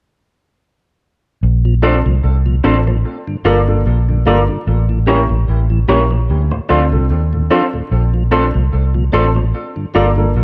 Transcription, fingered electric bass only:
1.43 2.02 A#1 loud
2.06 2.23 C2 medium
2.24 2.62 C2 medium
2.65 3.02 A1 medium
3.45 3.83 G1 medium
3.86 4.24 A#1 medium
4.26 4.48 G1 medium
4.67 5.26 A1 loud
5.30 5.47 A1 medium
5.48 5.86 A1 medium
5.89 6.27 A#1 medium
6.30 6.51 D2 loud
6.70 6.91 D2 medium
6.92 7.09 C2 medium
7.11 7.49 D#2 medium
7.91 8.51 A#1 loud
8.55 8.72 C2 medium
8.73 9.11 C2 medium
9.14 9.52 A1 medium
9.96 10.33 G1 medium
10.36 10.43 A#1 medium

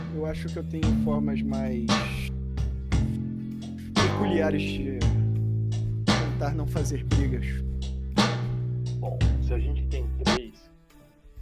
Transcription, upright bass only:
0.00 0.80 E2 medium
0.83 1.85 D2 medium
1.89 2.90 C2 medium
2.92 3.94 F1 medium
3.98 5.00 G1 medium
5.02 6.04 A1 medium
6.08 7.09 B1 medium
7.12 8.14 C2 medium
8.16 9.18 B1 medium
9.21 10.23 C2 medium
10.26 10.37 E2 medium

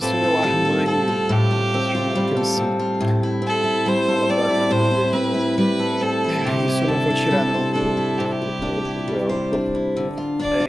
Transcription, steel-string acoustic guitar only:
0.00 1.28 A2 medium
0.00 0.86 C4 soft
0.00 0.22 F4 medium
0.24 1.06 F4 medium
0.44 2.15 G3 medium
0.65 2.36 A4 medium
0.86 1.74 C4 soft
1.08 1.50 F4 medium
1.29 2.99 A2 medium
1.51 1.93 F4 medium
1.74 2.57 C4 medium
1.95 2.78 F4 medium
2.15 3.86 G3 medium
2.37 3.89 A4 medium
2.57 3.41 C4 medium
2.79 3.10 F4 medium
3.01 4.69 A2 medium
3.23 3.63 E4 medium
3.42 4.29 C4 soft
3.64 4.49 E4 soft
3.86 5.57 G3 medium
4.08 5.78 A4 medium
4.29 5.13 C4 soft
4.50 4.91 E4 soft
4.71 6.45 A2 medium
4.91 5.34 E4 soft
5.13 6.01 C4 soft
5.34 6.24 E4 soft
5.58 7.30 G3 medium
5.79 6.54 A4 medium
6.01 6.88 C4 soft
6.24 6.68 E4 soft
6.46 8.18 C3 medium
6.68 7.09 E4 soft
6.88 7.75 D4 soft
7.10 7.96 E4 soft
7.31 9.06 G3 medium
7.54 9.28 C5 soft
7.75 8.62 D4 soft
7.97 8.41 E4 soft
8.20 10.07 C3 medium
8.42 8.84 E4 soft
8.62 9.52 D4 soft
8.85 9.74 E4 soft
9.08 10.06 G3 soft
9.29 10.05 C5 soft
9.53 10.39 D4 soft
9.75 10.06 E4 soft
9.97 10.66 D3 medium
10.18 10.59 F4 soft
10.39 10.66 D4 soft
10.60 10.66 F4 soft

